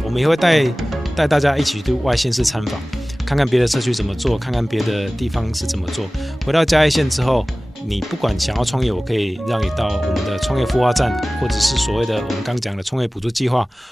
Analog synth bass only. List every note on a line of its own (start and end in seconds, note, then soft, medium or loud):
0.00 0.21 A#1 loud
0.52 0.63 A#2 medium
0.79 0.90 A#1 medium
0.92 1.03 D2 medium
1.06 1.28 D#2 loud
1.32 1.66 D#2 loud
1.86 2.08 C#2 medium
2.40 2.62 C#2 medium
2.67 2.89 D#2 medium
2.93 3.15 A#1 medium
3.20 3.42 A#1 loud
3.60 3.71 A#1 medium
4.00 4.22 C#2 medium
4.27 4.49 A#1 loud
4.80 4.92 A#2 medium
5.08 5.19 A#1 medium
5.21 5.32 D2 medium
5.34 5.56 D#2 loud
5.61 5.94 D#2 loud
6.14 6.37 C#2 medium
6.68 6.90 C#2 medium
6.95 7.17 D#2 medium
7.22 7.44 A#1 loud
7.49 7.71 A#1 loud
7.89 8.00 A#1 loud
8.29 8.51 C#2 medium
8.56 8.67 A#2 loud
8.69 8.80 A#2 medium
8.96 9.07 A#1 medium
9.63 9.85 D#2 loud
9.90 10.23 D#2 loud
10.43 10.65 C#2 medium
10.96 11.19 C#2 medium
11.23 11.45 D#2 medium
11.50 11.72 A#1 loud
11.77 11.99 A#1 loud
12.17 12.28 A#1 medium